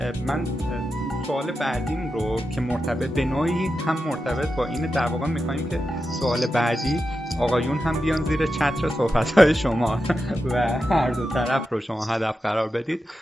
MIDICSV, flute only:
0, 0, Header, 1, 2, 480
1, 0, Start_track
1, 0, Key_signature, 2, "minor"
1, 0, Tempo, 638298
1, 453, Time_signature, 4, 2, 24, 8
1, 8771, End_track
2, 0, Start_track
2, 0, Title_t, "Flute"
2, 0, Program_c, 0, 73
2, 0, Note_on_c, 0, 78, 96
2, 185, Note_off_c, 0, 78, 0
2, 452, Note_on_c, 0, 81, 107
2, 690, Note_on_c, 0, 83, 105
2, 701, Note_off_c, 0, 81, 0
2, 929, Note_on_c, 0, 81, 97
2, 940, Note_off_c, 0, 83, 0
2, 1167, Note_off_c, 0, 81, 0
2, 1171, Note_on_c, 0, 78, 94
2, 2102, Note_off_c, 0, 78, 0
2, 2381, Note_on_c, 0, 81, 103
2, 2600, Note_off_c, 0, 81, 0
2, 2622, Note_on_c, 0, 83, 109
2, 2861, Note_on_c, 0, 85, 98
2, 2872, Note_off_c, 0, 83, 0
2, 3097, Note_off_c, 0, 85, 0
2, 3106, Note_on_c, 0, 78, 98
2, 4029, Note_off_c, 0, 78, 0
2, 4314, Note_on_c, 0, 81, 94
2, 4527, Note_off_c, 0, 81, 0
2, 4554, Note_on_c, 0, 83, 87
2, 4792, Note_on_c, 0, 81, 84
2, 4803, Note_off_c, 0, 83, 0
2, 5020, Note_off_c, 0, 81, 0
2, 5024, Note_on_c, 0, 79, 105
2, 5741, Note_on_c, 0, 83, 104
2, 5752, Note_off_c, 0, 79, 0
2, 5977, Note_on_c, 0, 86, 102
2, 5988, Note_off_c, 0, 83, 0
2, 6208, Note_off_c, 0, 86, 0
2, 6213, Note_on_c, 0, 85, 108
2, 6688, Note_on_c, 0, 83, 98
2, 6700, Note_off_c, 0, 85, 0
2, 7168, Note_off_c, 0, 83, 0
2, 7173, Note_on_c, 0, 81, 85
2, 7623, Note_off_c, 0, 81, 0
2, 8128, Note_on_c, 0, 88, 116
2, 8359, Note_on_c, 0, 86, 104
2, 8370, Note_off_c, 0, 88, 0
2, 8603, Note_on_c, 0, 85, 92
2, 8614, Note_off_c, 0, 86, 0
2, 8771, Note_off_c, 0, 85, 0
2, 8771, End_track
0, 0, End_of_file